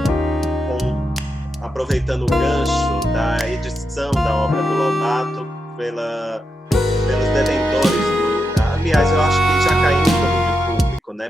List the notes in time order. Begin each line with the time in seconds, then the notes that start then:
Already playing: C#4
0.04 D#2 D#3 C#4 F4, kick, closed hi-hat
0.09 D#4 G4
0.43 closed hi-hat
0.80 C#2, closed hi-hat
1.16 finger snap, closed hi-hat
1.54 closed hi-hat
1.90 C2, kick, closed hi-hat
2.27 C#2 C#3 B3 D#4 F4, kick, closed hi-hat
2.32 F4 A#4
2.66 F4, closed hi-hat
3.02 A#1 D#4, closed hi-hat
3.39 finger snap, closed hi-hat
3.76 closed hi-hat
4.12 D2 F4, kick, closed hi-hat
4.49 D#3 C#4 F4 G4
4.54 G4
6.71 G#1 F#3 G#3 B3 D#4 F#4 G#4 A#4 B4 G#5 A#5, kick, closed hi-hat, crash
6.76 B4
7.12 D#4
7.46 F1, closed hi-hat
7.83 G#4, snare, closed hi-hat
8.57 F1, kick, closed hi-hat
8.94 F#1 F#3 C#4 F4 F#4 A#4 F5 C#6, kick, closed hi-hat
8.99 A#4
9.69 F1, closed hi-hat
10.05 F4, snare, closed hi-hat
10.79 C2, kick, closed hi-hat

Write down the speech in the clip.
com, aproveitando o gancho da edição da obra do Lobato pela pelos detentores do. Aliás, eu acho que já caiu em domínio público, né?